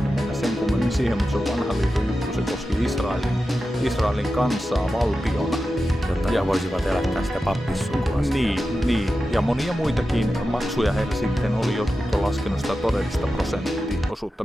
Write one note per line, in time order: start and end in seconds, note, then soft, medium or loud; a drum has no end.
0.00 0.21 C#2 loud
0.00 1.94 C#3 medium
0.00 1.92 E3 medium
0.00 5.99 B3 medium
0.00 5.99 D#5 medium
0.06 muted clean electric guitar stroke soft
0.18 0.25 B3 medium
0.18 0.48 D#4 medium
0.18 0.48 E4 medium
0.18 0.48 G#4 medium
0.18 0.48 B4 loud
0.18 closed hi-hat medium
0.30 0.40 C#2 loud
0.43 0.51 G#3 medium
0.43 snare loud
0.43 clap medium
0.43 closed hi-hat medium
0.56 1.16 D#4 medium
0.56 1.16 E4 medium
0.56 1.16 G#4 medium
0.56 1.16 B4 medium
0.69 0.88 B1 medium
0.69 muted clean electric guitar stroke soft
0.69 kick medium
0.69 closed hi-hat medium
0.82 0.89 C#4 medium
0.82 closed hi-hat medium
0.94 1.13 C#2 loud
0.94 muted clean electric guitar stroke medium
0.94 kick loud
0.94 closed hi-hat loud
1.07 1.14 C#4 medium
1.20 1.39 C#2 medium
1.20 1.27 B3 medium
1.20 kick medium
1.20 closed hi-hat medium
1.32 1.52 D#4 loud
1.32 1.52 E4 loud
1.32 1.52 G#4 medium
1.32 1.53 B4 loud
1.46 snare loud
1.46 clap medium
1.46 closed hi-hat medium
1.58 1.65 G#3 medium
1.58 1.96 D#4 medium
1.58 1.96 E4 medium
1.58 1.96 G#4 medium
1.58 1.96 A#4 loud
1.71 1.90 A#1 medium
1.71 muted clean electric guitar stroke soft
1.71 open hi-hat medium
1.83 1.91 B3 medium
1.83 kick loud
1.96 2.24 B1 loud
1.96 3.97 A#3 medium
1.96 2.03 B3 medium
1.96 kick loud
1.96 closed hi-hat medium
2.08 2.68 C#4 medium
2.08 2.68 D#4 medium
2.08 2.68 F#4 medium
2.08 2.15 A4 medium
2.08 muted clean electric guitar stroke soft
2.15 2.72 A#4 medium
2.21 2.29 A#3 medium
2.21 closed hi-hat medium
2.34 2.44 B1 loud
2.47 2.54 G#3 medium
2.47 snare loud
2.47 clap loud
2.47 closed hi-hat medium
2.72 2.91 C#2 medium
2.72 muted clean electric guitar stroke soft
2.72 kick medium
2.72 closed hi-hat medium
2.85 2.92 B3 medium
2.85 3.15 C#4 loud
2.85 3.15 D#4 medium
2.85 3.15 F#4 medium
2.85 3.15 G#4 loud
2.98 muted clean electric guitar stroke soft
2.98 kick loud
2.98 closed hi-hat loud
3.10 3.20 B1 medium
3.10 3.18 B3 medium
3.23 3.42 B2 loud
3.23 3.30 A#3 medium
3.23 kick loud
3.23 closed hi-hat medium
3.49 3.58 B2 loud
3.49 3.61 D#4 medium
3.49 3.61 A#4 medium
3.49 snare loud
3.49 clap medium
3.49 closed hi-hat medium
3.61 3.69 G#3 medium
3.61 3.73 F#4 medium
3.61 3.73 B4 medium
3.74 3.83 B1 loud
3.74 3.86 D#4 medium
3.74 3.86 A#4 medium
3.74 muted clean electric guitar stroke soft
3.74 open hi-hat medium
3.86 3.96 B1 medium
3.86 3.94 A#3 medium
3.86 4.11 A#4 medium
3.86 4.11 D#5 medium
3.99 4.28 C#2 loud
3.99 6.01 C#3 medium
3.99 8.02 E3 medium
3.99 4.07 C#4 medium
3.99 kick loud
3.99 closed hi-hat medium
4.12 muted clean electric guitar stroke soft
4.24 4.32 B3 medium
4.24 4.54 D#4 medium
4.24 4.54 E4 medium
4.24 4.55 G#4 medium
4.24 4.55 B4 loud
4.24 closed hi-hat medium
4.38 4.47 C#2 loud
4.50 4.58 G#3 medium
4.50 snare loud
4.50 clap medium
4.50 closed hi-hat medium
4.63 5.23 D#4 medium
4.63 5.23 E4 medium
4.63 5.23 G#4 medium
4.63 5.23 B4 medium
4.76 4.94 B1 medium
4.76 muted clean electric guitar stroke soft
4.76 kick loud
4.76 closed hi-hat medium
4.88 4.95 C#4 medium
4.88 closed hi-hat medium
5.01 5.20 C#2 medium
5.01 muted clean electric guitar stroke soft
5.01 kick loud
5.01 closed hi-hat medium
5.13 5.21 C#4 medium
5.26 5.45 C#2 loud
5.26 5.34 B3 medium
5.26 kick medium
5.26 closed hi-hat medium
5.39 5.59 D#4 loud
5.39 5.59 E4 medium
5.39 5.59 G#4 loud
5.39 5.59 B4 loud
5.52 snare loud
5.52 clap medium
5.52 closed hi-hat medium
5.64 5.72 G#3 medium
5.64 6.02 D#4 medium
5.64 6.02 E4 medium
5.64 6.03 G#4 medium
5.64 6.03 B4 loud
5.77 5.96 E1 loud
5.77 muted clean electric guitar stroke soft
5.77 open hi-hat medium
5.90 5.97 B3 medium
5.90 kick loud
5.90 closed hi-hat medium
6.02 6.31 F#1 loud
6.02 8.04 F#3 medium
6.02 6.10 F#4 medium
6.02 8.04 G#4 medium
6.02 8.04 B4 medium
6.02 kick loud
6.02 closed hi-hat medium
6.15 6.75 C#4 medium
6.15 6.75 E4 medium
6.15 6.75 G#4 medium
6.15 6.75 B4 loud
6.15 muted clean electric guitar stroke soft
6.28 6.35 E4 medium
6.28 closed hi-hat medium
6.41 6.50 F#1 loud
6.53 6.61 C#4 medium
6.53 snare loud
6.53 clap loud
6.53 closed hi-hat medium
6.79 6.98 G#1 medium
6.79 muted clean electric guitar stroke soft
6.79 kick medium
6.79 open hi-hat medium
6.91 7.21 C#4 medium
6.91 6.99 C#4 medium
6.91 7.21 E4 medium
6.91 7.21 G#4 medium
6.91 7.22 B4 loud
6.91 closed hi-hat medium
7.04 7.14 F#2 loud
7.04 muted clean electric guitar stroke soft
7.04 kick loud
7.04 high tom medium
7.17 7.26 F#1 medium
7.17 7.24 B3 medium
7.17 high tom medium
7.30 7.37 B3 medium
7.30 7.54 F#4 medium
7.30 7.54 B4 medium
7.42 7.52 F#1 loud
7.42 mid tom medium
7.55 7.68 A#4 medium
7.55 7.68 D#5 medium
7.55 mid tom medium
7.68 7.77 F#2 medium
7.68 7.75 G#3 medium
7.68 7.80 B4 medium
7.68 7.80 E5 medium
7.81 7.93 G#4 medium
7.81 7.93 C#5 medium
7.81 muted clean electric guitar stroke soft
7.81 floor tom loud
7.93 8.03 B1 loud
7.93 8.01 B3 medium
7.93 8.18 F#4 medium
7.93 8.05 B4 medium
7.93 floor tom medium
8.06 8.34 C#2 loud
8.06 10.07 C#3 medium
8.06 10.07 E3 medium
8.06 12.09 B3 medium
8.06 8.13 C#4 medium
8.06 8.46 D#4 medium
8.06 8.46 E4 medium
8.06 8.46 G#4 medium
8.06 8.46 B4 loud
8.06 10.07 D#5 medium
8.06 kick loud
8.06 closed hi-hat medium
8.19 muted clean electric guitar stroke soft
8.31 8.39 B3 medium
8.31 closed hi-hat medium
8.44 8.54 C#2 medium
8.57 8.64 G#3 medium
8.57 8.97 D#4 medium
8.57 8.97 E4 medium
8.57 8.97 G#4 medium
8.57 8.97 B4 medium
8.57 snare loud
8.57 clap medium
8.57 closed hi-hat medium
8.82 9.01 B1 medium
8.82 muted clean electric guitar stroke soft
8.82 kick medium
8.82 open hi-hat medium
8.95 9.02 C#4 medium
9.07 9.27 C#2 medium
9.07 9.47 D#4 medium
9.07 9.47 E4 medium
9.07 9.48 G#4 medium
9.07 9.48 B4 loud
9.07 muted clean electric guitar stroke soft
9.07 kick medium
9.07 closed hi-hat medium
9.21 9.28 C#4 medium
9.33 9.52 C#2 medium
9.33 9.40 B3 medium
9.33 kick medium
9.33 closed hi-hat medium
9.59 snare loud
9.59 clap medium
9.59 closed hi-hat medium
9.71 9.79 G#3 medium
9.71 9.84 D#5 medium
9.71 9.83 G#5 medium
9.84 10.03 A#1 medium
9.84 9.96 B4 medium
9.84 9.96 E5 medium
9.84 muted clean electric guitar stroke soft
9.84 closed hi-hat medium
9.97 10.04 B3 medium
9.97 10.08 F#4 medium
9.97 10.21 B4 medium
9.97 kick medium
10.09 10.38 B1 loud
10.09 12.11 F#3 medium
10.09 10.17 B3 medium
10.09 10.49 C#4 medium
10.09 10.15 D4 medium
10.09 10.49 F#4 medium
10.09 10.49 A#4 medium
10.09 14.12 D#5 medium
10.09 kick loud
10.09 closed hi-hat medium
10.15 10.52 D#4 medium
10.22 muted clean electric guitar stroke soft
10.22 closed hi-hat medium
10.35 10.42 A#3 medium
10.35 closed hi-hat medium
10.47 10.57 B1 loud
10.60 10.68 G#3 medium
10.60 11.00 C#4 medium
10.60 11.00 D#4 medium
10.60 11.00 F#4 medium
10.60 11.00 A#4 loud
10.60 snare loud
10.60 clap medium
10.60 closed hi-hat medium
10.86 11.05 C#2 medium
10.86 muted clean electric guitar stroke soft
10.86 kick medium
10.86 open hi-hat medium
10.98 11.06 B3 medium
10.98 closed hi-hat medium
11.11 11.51 C#4 medium
11.11 11.51 D#4 medium
11.11 11.51 F#4 medium
11.11 11.51 B4 loud
11.11 muted clean electric guitar stroke soft
11.11 kick loud
11.11 closed hi-hat medium
11.24 11.33 B1 medium
11.24 11.31 B3 medium
11.37 11.56 B2 medium
11.37 11.44 A#3 medium
11.37 kick loud
11.37 closed hi-hat medium
11.61 11.71 B2 loud
11.61 12.02 C#4 medium
11.61 12.02 D#4 medium
11.61 12.02 F#4 medium
11.61 11.68 A4 medium
11.61 snare loud
11.61 clap medium
11.61 closed hi-hat medium
11.68 12.05 A#4 loud
11.75 11.82 G#3 medium
11.87 11.97 B1 loud
11.87 muted clean electric guitar stroke soft
11.87 kick loud
11.87 closed hi-hat medium
12.00 12.10 B1 medium
12.00 12.08 A#3 medium
12.12 12.41 C#2 loud
12.12 14.13 C#3 medium
12.12 14.13 E3 medium
12.12 14.13 B3 medium
12.12 12.20 C#4 medium
12.12 12.52 D#4 medium
12.12 12.52 E4 medium
12.12 12.53 G#4 medium
12.12 12.53 B4 medium
12.12 kick loud
12.12 closed hi-hat medium
12.25 muted clean electric guitar stroke soft
12.25 closed hi-hat medium
12.38 12.46 B3 medium
12.38 closed hi-hat medium
12.51 12.61 C#2 loud
12.63 12.71 G#3 medium
12.63 13.03 D#4 medium
12.63 13.03 E4 medium
12.63 13.04 G#4 medium
12.63 13.04 B4 medium
12.63 snare loud
12.63 clap loud
12.63 closed hi-hat medium
12.89 13.08 B1 medium
12.89 muted clean electric guitar stroke soft
12.89 kick medium
12.89 open hi-hat medium
13.01 13.09 C#4 medium
13.13 13.33 C#2 medium
13.13 13.54 D#4 medium
13.13 13.54 E4 medium
13.13 13.54 G#4 medium
13.13 13.54 A#4 loud
13.13 muted clean electric guitar stroke soft
13.13 kick loud
13.13 closed hi-hat medium
13.27 13.34 C#4 medium
13.39 13.59 C#2 medium
13.39 13.47 B3 medium
13.39 kick medium
13.39 closed hi-hat medium
13.65 14.05 D#4 medium
13.65 14.05 E4 medium
13.65 14.05 G#4 medium
13.65 14.05 B4 loud
13.65 snare loud
13.65 clap medium
13.65 closed hi-hat medium
13.78 13.85 G#3 medium
13.90 14.09 E1 medium
13.90 muted clean electric guitar stroke soft
13.90 closed hi-hat medium
14.03 14.11 B3 medium
14.03 kick medium